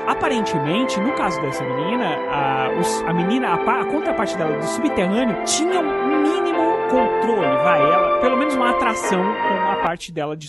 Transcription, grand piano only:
0.00 0.62 C2 soft
0.00 0.93 C4 soft
0.00 0.37 E4 soft
0.00 0.28 C5 soft
0.11 0.56 A4 soft
0.37 0.83 E4 soft
0.66 1.11 G2 soft
0.93 1.40 C4 soft
1.22 1.68 E4 soft
1.51 1.97 C5 soft
1.80 2.25 A4 soft
2.08 2.36 E4 soft
2.36 3.99 A1 medium
2.64 3.09 C4 soft
2.92 3.36 G4 soft
3.20 3.64 C5 soft
3.49 3.93 A4 soft
3.76 4.21 G4 soft
4.05 4.49 E2 soft
4.33 4.77 C4 soft
4.61 5.05 G4 soft
4.89 5.32 C5 soft
5.17 5.60 A4 soft
5.43 5.71 G4 soft
5.71 7.37 F2 medium
5.99 6.43 C4 soft
6.26 6.71 F4 soft
6.54 7.00 C5 soft
6.83 7.29 F4 soft
7.12 7.58 C4 soft
7.41 7.86 C3 soft
7.70 8.14 C4 soft
7.97 8.41 F4 soft
8.24 8.67 C5 soft
8.51 8.93 F4 soft
8.77 9.04 C4 soft
9.04 9.87 G#2 medium
9.29 9.72 C4 medium
9.56 9.87 D#4 medium
9.82 9.87 C5 medium

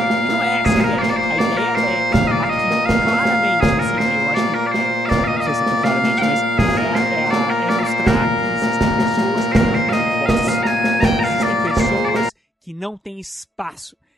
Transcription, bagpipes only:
0.00 12.30 A#2 medium
0.00 12.30 A#3 medium
0.00 0.65 F5 loud
0.65 0.80 G#4 loud
0.80 0.98 A#4 medium
0.80 0.84 C5 medium
0.98 1.10 C5 medium
0.98 1.02 D5 medium
1.10 1.16 D5 medium
1.16 1.39 C5 loud
1.39 1.57 D5 loud
1.57 1.75 A#4 medium
1.75 2.13 C5 loud
2.13 2.27 F5 loud
2.27 2.43 D5 medium
2.27 2.31 D#5 medium
2.43 2.49 F5 medium
2.49 2.86 D#5 medium
2.86 3.60 F5 loud
3.60 3.79 G#4 loud
3.79 3.98 A#4 medium
3.98 4.35 C5 medium
4.35 4.54 D5 medium
4.54 4.67 A#4 medium
4.67 4.72 D5 medium
4.72 5.06 C5 medium
5.06 5.24 D5 loud
5.06 5.09 F5 loud
5.24 5.37 D#5 medium
5.24 5.27 F5 medium
5.37 5.46 D#5 medium
5.37 5.40 F5 medium
5.46 5.84 D5 medium
5.84 6.18 F5 loud
6.18 6.58 F5 loud
6.18 6.21 G5 loud
6.58 6.77 G#4 medium
6.77 6.95 A#4 medium
6.95 7.31 C5 medium
7.31 7.50 D5 medium
7.50 7.69 A#4 medium
7.69 7.79 D5 medium
7.79 7.83 F5 medium
7.83 8.07 C5 medium
7.83 7.87 D5 medium
8.07 9.52 A#4 medium
9.52 9.56 C5 medium
9.56 9.74 A#4 medium
9.74 9.89 C5 medium
9.89 10.26 D#5 medium
9.89 9.93 F5 medium
10.26 10.48 D#5 medium
10.26 10.29 F5 medium
10.48 10.63 F5 medium
10.63 10.67 A#5 loud
10.67 11.00 G#5 loud
11.00 11.04 A#5 loud
11.04 11.19 G5 loud
11.19 11.23 A#5 medium
11.23 11.43 F5 medium
11.43 11.67 D5 medium
11.67 11.80 D5 medium
11.67 11.71 F5 medium
11.80 12.05 C5 medium
12.05 12.16 C5 medium
12.05 12.09 D5 medium
12.16 12.30 A#4 medium

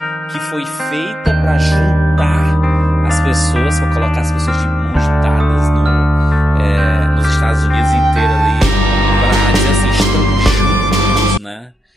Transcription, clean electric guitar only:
0.00 0.81 F3 soft
0.00 0.79 C4 medium
0.00 0.33 D#4 medium
0.00 1.27 A#4 soft
0.34 1.27 D#4 soft
0.80 2.63 C4 medium
1.26 3.56 D#3 medium
1.72 2.18 G3 medium
2.18 4.94 G3 medium
2.63 4.46 C4 medium
3.09 4.01 D4 medium
3.56 5.43 G4 medium
4.02 6.77 D4 medium
4.48 4.94 C4 medium
4.94 5.86 D3 medium
5.40 6.31 A3 soft
5.87 8.16 D3 medium
6.32 8.16 A3 medium
6.78 7.69 C4 medium
7.24 8.62 G4 medium
7.70 8.62 C4 medium
8.17 8.62 A3 soft
8.62 10.92 G2 medium
9.08 9.99 A#3 medium
9.54 11.38 G4 medium
10.01 11.37 A#3 medium
10.46 11.38 D4 medium
10.91 11.38 F3 medium

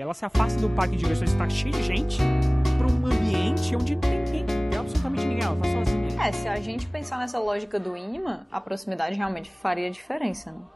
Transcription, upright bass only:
0.35 1.00 A#1 medium
1.04 1.25 G#1 medium
1.27 2.15 G1 medium
2.19 2.84 C2 medium
2.88 3.09 D#2 medium
3.11 3.99 F2 medium
4.03 4.68 A#1 medium
4.71 4.93 F2 medium
4.95 5.83 F2 medium
5.87 6.52 A#1 medium
6.56 6.77 F2 medium
6.79 7.67 F2 medium

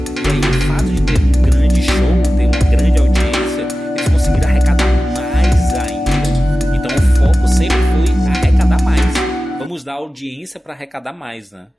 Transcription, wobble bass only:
0.24 0.81 F#1 medium
0.79 0.96 B1 medium
0.97 1.14 F#1 medium
1.15 1.79 B1 loud
1.88 2.52 B1 loud
2.61 3.24 B1 loud
4.25 4.41 F#1 loud
4.43 4.96 B1 loud
5.34 5.69 B1 medium
6.06 6.78 F#1 medium
6.97 7.61 B1 loud
7.70 8.34 B1 loud
8.43 9.06 B1 loud

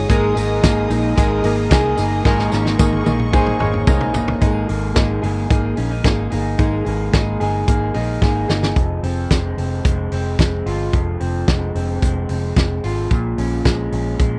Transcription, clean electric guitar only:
0.00 0.10 G#3 medium
0.00 0.36 D#4 medium
0.00 0.10 G#4 medium
0.10 2.25 G#3 medium
0.10 1.17 G#4 medium
0.37 0.90 D#4 medium
0.63 1.44 A#3 medium
0.90 2.52 D#4 medium
1.17 1.71 G#4 medium
1.44 1.98 A#3 medium
1.71 2.25 G#4 medium
1.98 2.78 A#3 medium
2.25 4.41 G#3 medium
2.25 3.33 G#4 medium
2.52 2.65 C#4 medium
2.65 3.05 D#4 soft
2.79 3.60 A#3 medium
3.06 4.96 D#4 medium
3.33 3.87 G#4 medium
3.60 4.14 A#3 medium
3.88 4.72 G#4 medium
4.14 4.68 A#3 medium
4.41 6.58 G#3 medium
4.69 5.49 A#3 medium
4.96 5.77 D#4 medium
5.23 6.04 G#4 medium
5.50 6.85 A#3 medium
5.77 5.91 C#4 medium
5.91 6.30 D#4 soft
6.05 7.40 G#4 medium
6.32 7.12 D#4 medium
6.59 9.31 G#3 medium
6.86 7.66 A#3 medium
7.13 7.94 D#4 medium
7.40 8.21 G#4 medium
7.67 8.81 A#3 medium
7.94 8.48 D#4 medium
8.22 10.66 G#4 medium
8.49 9.03 D#4 medium
8.76 10.92 F2 medium
9.03 9.56 C4 medium
9.31 9.84 G#3 medium
9.57 10.11 C4 soft
9.85 10.39 G#3 medium
10.12 11.19 C4 medium
10.39 11.48 G#3 medium
10.66 12.83 F4 medium
10.93 13.10 F2 medium
11.20 11.74 C4 medium
11.48 12.02 G#3 medium
11.75 12.28 C4 soft
12.02 12.56 G#3 medium
12.29 13.16 C4 medium
12.57 13.65 G#3 medium
12.84 14.38 F4 medium
13.11 14.38 A#2 medium
13.38 13.91 C#4 medium
13.65 14.19 G#3 medium
13.92 14.38 C#4 medium
14.19 14.38 G#3 medium

